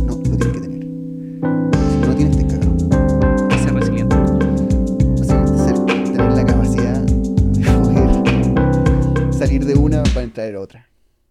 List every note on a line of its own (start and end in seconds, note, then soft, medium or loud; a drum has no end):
0.00 0.17 E3 medium
0.00 0.17 C4 medium
0.00 0.17 D4 medium
0.00 0.18 B4 loud
0.11 shaker soft
0.25 0.49 B1 medium
0.25 shaker medium
0.41 cross-stick medium
0.41 shaker medium
1.42 1.71 E3 medium
1.42 1.71 C4 medium
1.42 1.72 D4 medium
1.42 1.72 B4 medium
1.72 2.12 D2 loud
1.72 2.84 G3 medium
1.72 2.84 C4 medium
1.72 2.85 D4 medium
1.72 1.81 G4 medium
1.72 kick loud
1.72 cross-stick loud
1.72 crash medium
1.72 shaker medium
1.81 2.88 A4 loud
1.89 shaker soft
2.03 cross-stick medium
2.03 shaker soft
2.19 2.55 D2 medium
2.19 shaker medium
2.33 kick medium
2.33 shaker medium
2.49 shaker soft
2.62 2.87 E2 loud
2.62 kick medium
2.62 shaker medium
2.79 shaker medium
2.91 3.30 D2 loud
2.91 3.19 G3 medium
2.91 3.20 C4 medium
2.91 3.20 D4 medium
2.91 3.21 C5 medium
2.91 kick loud
2.91 shaker medium
3.09 shaker medium
3.21 4.05 G3 medium
3.21 4.05 C4 medium
3.21 4.05 D4 medium
3.21 4.06 C5 medium
3.21 kick medium
3.38 shaker medium
3.51 3.81 B1 medium
3.51 cross-stick medium
3.51 clap loud
3.51 shaker medium
3.68 shaker medium
3.81 4.11 A1 loud
3.81 cross-stick medium
3.98 shaker medium
4.10 4.60 D2 loud
4.10 4.17 F#3 medium
4.10 5.22 C4 medium
4.10 5.22 D4 medium
4.10 5.23 A4 loud
4.10 kick loud
4.10 cross-stick medium
4.10 shaker medium
4.16 5.25 G3 medium
4.27 shaker soft
4.41 cross-stick medium
4.41 shaker soft
4.57 shaker soft
4.70 kick medium
4.70 shaker medium
4.87 shaker medium
5.00 5.25 C2 medium
5.00 kick medium
5.00 shaker medium
5.17 shaker medium
5.29 5.68 D2 loud
5.29 5.57 G3 medium
5.29 5.57 C4 medium
5.29 5.58 D4 medium
5.29 5.58 A4 loud
5.29 kick loud
5.29 shaker medium
5.46 shaker medium
5.58 6.17 G3 medium
5.58 6.18 C4 medium
5.58 6.19 D4 medium
5.58 5.67 F4 medium
5.67 6.23 F#4 medium
5.76 shaker medium
5.89 cross-stick loud
5.89 clap medium
5.89 shaker medium
6.05 shaker medium
6.18 7.18 A1 medium
6.18 7.30 G3 medium
6.18 7.30 B3 medium
6.18 7.30 C4 medium
6.18 7.31 A4 loud
6.18 cross-stick medium
6.35 shaker soft
6.48 kick loud
6.48 cross-stick medium
6.48 shaker medium
6.64 shaker soft
6.78 cross-stick medium
6.78 shaker soft
6.95 shaker soft
7.08 kick loud
7.08 shaker medium
7.24 shaker soft
7.37 7.62 G1 medium
7.37 kick medium
7.37 shaker medium
7.54 shaker medium
7.66 8.06 A1 loud
7.66 7.95 G3 medium
7.66 7.95 B3 medium
7.66 7.95 C4 medium
7.66 7.96 A4 medium
7.66 kick loud
7.66 shaker medium
7.84 shaker medium
7.96 8.56 G3 medium
7.96 8.56 B3 medium
7.96 8.55 C4 medium
7.96 8.57 E4 medium
7.96 kick loud
8.13 shaker medium
8.26 8.51 B1 medium
8.26 cross-stick loud
8.26 clap loud
8.26 shaker medium
8.43 shaker medium
8.55 8.81 C2 loud
8.55 9.67 E3 medium
8.55 9.68 C4 medium
8.55 9.68 D4 medium
8.55 9.68 B4 loud
8.55 cross-stick medium
8.73 shaker medium
8.86 9.36 C2 loud
8.86 kick loud
8.86 cross-stick loud
8.86 shaker medium
9.02 shaker soft
9.16 cross-stick medium
9.16 shaker soft
9.32 shaker medium
9.46 kick medium
9.46 shaker medium
9.62 shaker soft
9.75 10.00 B1 medium
9.75 kick medium
9.75 shaker medium
9.92 shaker medium
10.05 kick loud
10.05 snare medium